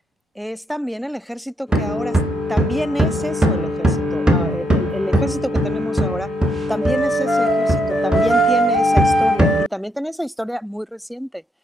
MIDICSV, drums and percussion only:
0, 0, Header, 1, 2, 480
1, 0, Start_track
1, 0, Tempo, 425532
1, 1942, Time_signature, 6, 3, 24, 8
1, 10898, End_track
2, 0, Start_track
2, 0, Title_t, "Frame drum"
2, 1942, Note_on_c, 9, 64, 68
2, 2054, Note_off_c, 9, 64, 0
2, 2419, Note_on_c, 9, 64, 67
2, 2532, Note_off_c, 9, 64, 0
2, 2898, Note_on_c, 9, 64, 62
2, 3011, Note_off_c, 9, 64, 0
2, 3377, Note_on_c, 9, 64, 67
2, 3490, Note_off_c, 9, 64, 0
2, 3857, Note_on_c, 9, 64, 81
2, 3970, Note_off_c, 9, 64, 0
2, 4339, Note_on_c, 9, 64, 70
2, 4451, Note_off_c, 9, 64, 0
2, 4817, Note_on_c, 9, 64, 86
2, 4930, Note_off_c, 9, 64, 0
2, 5304, Note_on_c, 9, 64, 73
2, 5417, Note_off_c, 9, 64, 0
2, 5787, Note_on_c, 9, 64, 68
2, 5900, Note_off_c, 9, 64, 0
2, 6265, Note_on_c, 9, 64, 56
2, 6378, Note_off_c, 9, 64, 0
2, 6740, Note_on_c, 9, 64, 59
2, 6853, Note_off_c, 9, 64, 0
2, 6993, Note_on_c, 9, 64, 19
2, 7106, Note_off_c, 9, 64, 0
2, 7236, Note_on_c, 9, 64, 58
2, 7349, Note_off_c, 9, 64, 0
2, 7728, Note_on_c, 9, 64, 47
2, 7841, Note_off_c, 9, 64, 0
2, 7968, Note_on_c, 9, 64, 22
2, 8080, Note_off_c, 9, 64, 0
2, 8447, Note_on_c, 9, 64, 18
2, 8560, Note_off_c, 9, 64, 0
2, 8678, Note_on_c, 9, 64, 57
2, 8790, Note_off_c, 9, 64, 0
2, 9156, Note_on_c, 9, 64, 59
2, 9269, Note_off_c, 9, 64, 0
2, 9386, Note_on_c, 9, 64, 23
2, 9499, Note_off_c, 9, 64, 0
2, 9878, Note_on_c, 9, 64, 24
2, 9990, Note_off_c, 9, 64, 0
2, 10114, Note_on_c, 9, 64, 70
2, 10227, Note_off_c, 9, 64, 0
2, 10596, Note_on_c, 9, 64, 80
2, 10709, Note_off_c, 9, 64, 0
2, 10827, Note_on_c, 9, 64, 27
2, 10898, Note_off_c, 9, 64, 0
2, 10898, End_track
0, 0, End_of_file